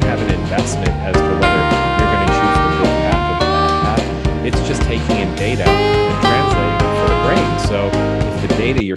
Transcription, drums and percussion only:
0.01 kick medium
0.01 ride medium
0.01 muted conga soft
0.01 high conga medium
0.16 snare soft
0.29 kick loud
0.29 ride medium
0.29 muted conga soft
0.44 snare soft
0.44 high conga medium
0.58 snare loud
0.58 ride medium
0.58 muted conga soft
0.72 high conga medium
0.85 kick loud
0.85 ride medium
1.14 kick loud
1.14 ride medium
1.14 low conga medium
1.42 kick medium
1.42 ride medium
1.42 muted conga soft
1.56 high conga medium
1.70 snare loud
1.70 ride medium
1.70 muted conga soft
1.85 high conga medium
1.98 kick medium
1.98 ride medium
1.98 muted conga soft
1.98 low conga medium
2.26 kick medium
2.26 ride medium
2.26 muted conga soft
2.26 high conga medium
2.42 snare soft
2.55 kick loud
2.55 ride medium
2.55 muted conga soft
2.69 snare soft
2.69 high conga medium
2.84 snare loud
2.84 ride medium
2.84 muted conga soft
2.97 high conga medium
3.12 kick loud
3.12 ride medium
3.12 muted conga soft
3.39 ride medium
3.39 muted conga soft
3.39 low conga medium
3.68 ride medium
3.82 snare soft
3.82 high conga medium
3.96 snare loud
3.96 ride medium
3.96 muted conga soft
4.11 high conga medium
4.24 kick medium
4.24 ride medium
4.24 low conga medium
4.53 kick medium
4.53 ride medium
4.53 high conga medium
4.68 snare soft
4.81 kick loud
4.81 ride medium
4.81 muted conga soft
4.95 snare soft
4.95 high conga medium
5.09 snare loud
5.09 ride medium
5.09 muted conga soft
5.23 high conga medium
5.37 open hi-hat medium
5.37 ride medium
5.37 muted conga soft
5.66 kick loud
5.66 hi-hat pedal medium
5.66 ride medium
5.66 muted conga soft
5.66 low conga medium
5.94 kick medium
5.94 ride medium
5.94 muted conga soft
6.08 snare soft
6.08 high conga medium
6.23 snare loud
6.23 ride medium
6.37 high conga medium
6.51 kick medium
6.51 ride medium
6.51 muted conga soft
6.51 low conga medium
6.79 kick medium
6.79 ride medium
6.79 muted conga soft
6.79 high conga medium
6.94 snare soft
7.07 kick medium
7.07 ride medium
7.07 muted conga soft
7.22 snare soft
7.22 high conga medium
7.36 snare medium
7.36 ride medium
7.36 muted conga soft
7.50 high conga medium
7.64 kick loud
7.64 ride medium
7.64 muted conga soft
7.93 ride medium
7.93 low conga medium
8.21 kick medium
8.21 ride medium
8.35 snare soft
8.35 high conga medium
8.50 snare loud
8.50 ride medium
8.50 muted conga soft
8.64 high conga medium

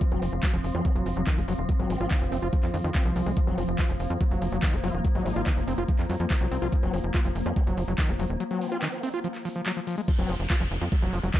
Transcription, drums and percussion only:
0.01 kick loud
0.01 closed hi-hat medium
0.12 closed hi-hat soft
0.22 open hi-hat loud
0.33 closed hi-hat soft
0.43 kick loud
0.43 clap loud
0.43 closed hi-hat medium
0.54 closed hi-hat soft
0.64 open hi-hat loud
0.85 kick loud
0.85 closed hi-hat medium
0.96 closed hi-hat soft
1.06 open hi-hat loud
1.17 closed hi-hat soft
1.27 kick loud
1.27 clap loud
1.27 closed hi-hat loud
1.37 closed hi-hat soft
1.48 open hi-hat loud
1.69 kick loud
1.69 closed hi-hat medium
1.79 closed hi-hat soft
1.90 open hi-hat loud
2.11 kick loud
2.11 clap loud
2.11 closed hi-hat medium
2.21 closed hi-hat soft
2.32 open hi-hat loud
2.42 closed hi-hat soft
2.53 kick loud
2.53 closed hi-hat medium
2.63 clap soft
2.63 closed hi-hat soft
2.74 open hi-hat loud
2.84 closed hi-hat soft
2.95 kick loud
2.95 clap loud
2.95 closed hi-hat medium
3.05 closed hi-hat soft
3.16 open hi-hat loud
3.26 open hi-hat medium
3.37 kick loud
3.37 closed hi-hat medium
3.47 closed hi-hat soft
3.58 open hi-hat loud
3.68 closed hi-hat soft
3.79 kick loud
3.79 clap loud
3.79 closed hi-hat medium
3.89 closed hi-hat soft
4.00 open hi-hat loud
4.10 closed hi-hat soft
4.21 kick loud
4.21 closed hi-hat medium
4.31 closed hi-hat soft
4.42 open hi-hat loud
4.52 closed hi-hat soft
4.63 kick loud
4.63 clap loud
4.63 closed hi-hat medium
4.73 closed hi-hat soft
4.84 open hi-hat loud
4.94 closed hi-hat soft
5.05 kick loud
5.05 closed hi-hat loud
5.15 closed hi-hat soft
5.26 open hi-hat loud
5.36 closed hi-hat soft
5.47 kick loud
5.47 clap loud
5.47 closed hi-hat medium
5.57 closed hi-hat soft
5.68 open hi-hat loud
5.78 closed hi-hat soft
5.89 kick loud
5.89 closed hi-hat medium
5.99 clap soft
5.99 closed hi-hat soft
6.09 open hi-hat medium
6.20 closed hi-hat soft
6.30 kick loud
6.30 clap loud
6.30 closed hi-hat loud
6.41 closed hi-hat soft
6.51 open hi-hat loud
6.62 open hi-hat medium
6.72 kick loud
6.72 closed hi-hat loud
6.83 closed hi-hat soft
6.93 open hi-hat loud
7.14 kick loud
7.14 clap loud
7.14 closed hi-hat medium
7.25 closed hi-hat soft
7.35 open hi-hat loud
7.46 closed hi-hat soft
7.56 kick loud
7.56 closed hi-hat loud
7.67 closed hi-hat soft
7.77 open hi-hat loud
7.88 closed hi-hat soft
7.98 kick loud
7.98 clap loud
7.98 closed hi-hat loud
8.09 closed hi-hat soft
8.19 open hi-hat medium
8.30 closed hi-hat soft
8.40 closed hi-hat loud
8.51 closed hi-hat soft
8.61 open hi-hat loud
8.72 closed hi-hat soft
8.82 clap loud
8.82 closed hi-hat medium
8.93 closed hi-hat soft
9.03 open hi-hat loud
9.14 closed hi-hat soft
9.24 closed hi-hat loud
9.35 clap soft
9.35 closed hi-hat soft
9.45 open hi-hat loud
9.56 closed hi-hat soft
9.66 clap loud
9.66 closed hi-hat loud
9.77 closed hi-hat soft
9.87 open hi-hat loud
9.98 open hi-hat medium
10.08 kick loud
10.08 closed hi-hat medium
10.08 crash loud
10.19 closed hi-hat medium
10.29 open hi-hat loud
10.40 closed hi-hat medium
10.50 kick loud
10.50 clap loud
10.50 closed hi-hat medium
10.61 closed hi-hat medium
10.71 open hi-hat loud
10.82 closed hi-hat medium
10.92 kick loud
10.92 closed hi-hat medium
11.03 closed hi-hat medium
11.13 open hi-hat loud
11.23 closed hi-hat medium
11.34 kick loud
11.34 clap loud
11.34 closed hi-hat medium

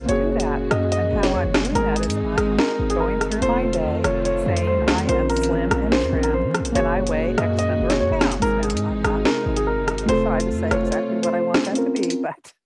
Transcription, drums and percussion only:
0.09 closed hi-hat medium
0.40 closed hi-hat medium
0.71 cross-stick medium
0.71 closed hi-hat medium
0.92 closed hi-hat medium
1.23 snare medium
1.23 closed hi-hat medium
1.54 cross-stick medium
1.54 snare loud
1.54 closed hi-hat medium
1.65 closed hi-hat medium
1.75 closed hi-hat medium
1.96 closed hi-hat medium
2.03 closed hi-hat medium
2.10 closed hi-hat medium
2.38 cross-stick medium
2.38 closed hi-hat medium
2.59 snare loud
2.90 closed hi-hat medium
3.21 cross-stick medium
3.21 closed hi-hat medium
3.31 closed hi-hat medium
3.42 closed hi-hat medium
3.73 closed hi-hat medium
4.04 cross-stick medium
4.04 closed hi-hat medium
4.25 closed hi-hat medium
4.57 closed hi-hat medium
4.88 cross-stick medium
4.88 snare loud
4.88 closed hi-hat medium
4.98 closed hi-hat medium
5.09 closed hi-hat medium
5.29 closed hi-hat medium
5.36 closed hi-hat medium
5.43 closed hi-hat medium
5.71 cross-stick loud
5.71 closed hi-hat medium
5.92 snare loud
6.23 closed hi-hat medium
6.54 cross-stick medium
6.54 closed hi-hat medium
6.65 closed hi-hat medium
6.75 closed hi-hat medium
7.07 closed hi-hat medium
7.38 cross-stick loud
7.38 closed hi-hat medium
7.59 closed hi-hat medium
7.90 snare medium
7.90 closed hi-hat medium
8.21 cross-stick medium
8.21 snare loud
8.21 closed hi-hat medium
8.32 closed hi-hat medium
8.42 closed hi-hat medium
8.63 closed hi-hat medium
8.70 closed hi-hat medium
8.77 closed hi-hat medium
9.04 cross-stick loud
9.04 closed hi-hat medium
9.25 snare loud
9.57 closed hi-hat medium
9.88 cross-stick medium
9.88 closed hi-hat medium
9.98 closed hi-hat medium
10.09 closed hi-hat medium
10.40 closed hi-hat medium
10.71 cross-stick medium
10.71 closed hi-hat medium
10.92 closed hi-hat medium
11.23 closed hi-hat medium
11.54 cross-stick medium
11.54 snare loud
11.54 closed hi-hat medium
11.65 closed hi-hat medium
11.75 closed hi-hat medium
11.96 closed hi-hat medium
12.03 closed hi-hat medium
12.10 closed hi-hat medium

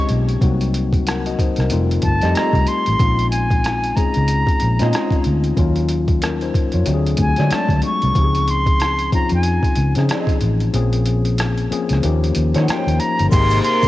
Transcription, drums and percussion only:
0.09 closed hi-hat medium
0.29 closed hi-hat soft
0.41 kick loud
0.41 closed hi-hat medium
0.61 closed hi-hat soft
0.74 closed hi-hat medium
0.93 kick medium
0.93 closed hi-hat soft
1.07 cross-stick medium
1.07 closed hi-hat medium
1.26 closed hi-hat soft
1.39 kick medium
1.39 closed hi-hat medium
1.56 cross-stick soft
1.56 closed hi-hat soft
1.70 closed hi-hat medium
1.91 closed hi-hat soft
2.02 kick medium
2.02 closed hi-hat medium
2.22 cross-stick soft
2.22 closed hi-hat soft
2.35 cross-stick loud
2.35 closed hi-hat medium
2.53 kick medium
2.53 closed hi-hat soft
2.67 closed hi-hat medium
2.86 closed hi-hat soft
2.99 kick loud
2.99 closed hi-hat medium
3.19 closed hi-hat soft
3.32 closed hi-hat medium
3.51 kick medium
3.51 closed hi-hat soft
3.64 cross-stick medium
3.64 closed hi-hat medium
3.84 closed hi-hat soft
3.97 kick medium
3.97 closed hi-hat medium
4.14 closed hi-hat soft
4.28 closed hi-hat medium
4.47 kick medium
4.47 closed hi-hat soft
4.60 closed hi-hat medium
4.79 cross-stick soft
4.79 closed hi-hat soft
4.93 cross-stick loud
4.93 closed hi-hat medium
5.11 kick medium
5.11 closed hi-hat soft
5.24 closed hi-hat medium
5.44 closed hi-hat soft
5.57 kick loud
5.57 closed hi-hat medium
5.76 closed hi-hat soft
5.89 closed hi-hat medium
6.08 kick medium
6.08 closed hi-hat soft
6.22 cross-stick loud
6.22 closed hi-hat medium
6.41 closed hi-hat soft
6.54 kick medium
6.54 closed hi-hat medium
6.72 closed hi-hat soft
6.86 closed hi-hat medium
7.07 closed hi-hat soft
7.17 kick medium
7.17 closed hi-hat medium
7.36 cross-stick soft
7.36 closed hi-hat soft
7.50 cross-stick loud
7.50 closed hi-hat medium
7.68 kick medium
7.68 closed hi-hat soft
7.82 closed hi-hat medium
8.02 closed hi-hat soft
8.15 kick loud
8.15 closed hi-hat medium
8.35 closed hi-hat soft
8.48 closed hi-hat medium
8.66 kick medium
8.66 closed hi-hat soft
8.80 cross-stick medium
8.80 closed hi-hat medium
8.99 closed hi-hat soft
9.12 kick medium
9.12 closed hi-hat medium
9.29 closed hi-hat soft
9.43 closed hi-hat medium
9.63 kick medium
9.63 closed hi-hat soft
9.75 closed hi-hat medium
9.95 cross-stick soft
9.95 closed hi-hat soft
10.09 cross-stick loud
10.09 closed hi-hat medium
10.27 kick medium
10.27 closed hi-hat soft
10.41 closed hi-hat medium
10.60 closed hi-hat soft
10.74 closed hi-hat medium
10.93 closed hi-hat soft
11.06 closed hi-hat medium
11.25 closed hi-hat soft
11.38 cross-stick medium
11.38 closed hi-hat medium
11.58 closed hi-hat soft
11.72 closed hi-hat medium
11.89 cross-stick soft
11.89 closed hi-hat soft
12.03 closed hi-hat medium
12.24 closed hi-hat soft
12.35 closed hi-hat medium
12.54 cross-stick soft
12.54 closed hi-hat soft
12.68 cross-stick loud
12.68 closed hi-hat medium
12.88 closed hi-hat soft
13.00 closed hi-hat medium
13.19 closed hi-hat soft
13.32 kick loud
13.32 closed hi-hat medium
13.32 crash loud
13.32 shaker medium
13.50 closed hi-hat medium
13.50 shaker soft
13.64 closed hi-hat medium
13.82 kick medium
13.82 closed hi-hat soft
13.82 shaker soft

